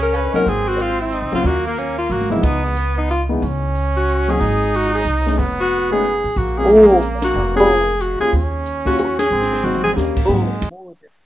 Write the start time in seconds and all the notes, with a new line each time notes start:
Already playing: C#2 C#4
0.01 A#4, open hi-hat
0.13 B4, closed hi-hat
0.33 F#3 A#3 C4 D#4 A#4, muted upright bass stroke, open hi-hat
0.46 G#1 C4 G#4, kick, open hi-hat
0.68 F#4
0.79 F4, closed hi-hat
1.00 E4, open hi-hat
1.12 D#4, closed hi-hat
1.22 C2
1.32 C#2 F#3 A#3 C#4 F4, open hi-hat
1.44 D#2 A#3 F#4, kick, open hi-hat
1.67 A#3
1.77 C#4, closed hi-hat
1.98 F4, open hi-hat
2.09 G#1 A#3 F#4, mid tom
2.21 high tom
2.30 F3 G#3 B3 D#4 E4, mid tom
2.42 C#2 B3 D#4, kick, ride
2.66 G#3
2.76 B3, closed hi-hat
2.98 D#4
3.10 F4, closed hi-hat
3.29 E3 G#3 B3 D#4
3.42 C#2 C#4, kick, open hi-hat
3.75 open hi-hat
3.97 F#4
4.08 closed hi-hat
4.28 F#3 A#3 C4 D#4 G#4, open hi-hat
4.40 G#1 D#4, kick, open hi-hat
4.74 F#4, closed hi-hat
4.94 G#4, open hi-hat
5.05 C2, closed hi-hat
5.26 G#3 A3 C#4 D#4, snare, open hi-hat
5.38 F1 B3, kick, open hi-hat
5.60 F#4
5.71 open hi-hat
5.91 G#3 A3 C#4 D#4 G#4
6.04 closed hi-hat
6.24 B1, open hi-hat
6.36 A#1 A#3 F#4, kick, open hi-hat
6.58 G#3 C4 C#4 F4 G#4
6.69 closed hi-hat
6.90 G#3 C4 C#4 G#4, open hi-hat
7.02 closed hi-hat
7.22 F#4, snare, ride
7.34 F1
7.55 G#3 C4 C#4 F4 G#4
7.67 open hi-hat
8.01 F#4, closed hi-hat
8.20 G3 A#3 C#4 F4 G#4, muted upright bass stroke, open hi-hat
8.33 D#2 C#4, kick, open hi-hat
8.66 closed hi-hat
8.85 G3 A#3 C#4 F4 F#4, kick, open hi-hat
8.98 closed hi-hat
9.19 G#4, snare, ride
9.31 G#1 C4
9.42 snare
9.53 snare
9.63 F#3 A#3 C4 D#4 F#4, mid tom
9.75 mid tom
9.84 G#4, mid tom
9.96 D#2 G3 A#3 C#4 G4, snare
10.16 kick, crash
10.29 G#2 F#3 G#3 A#3 C4 D#4, kick
10.62 F2, kick, hi-hat pedal, ride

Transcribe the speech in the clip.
a galera de cima fica em pé, e ele afinando, depois pediu desculpa, falou, né, saúde, a temperatura muda,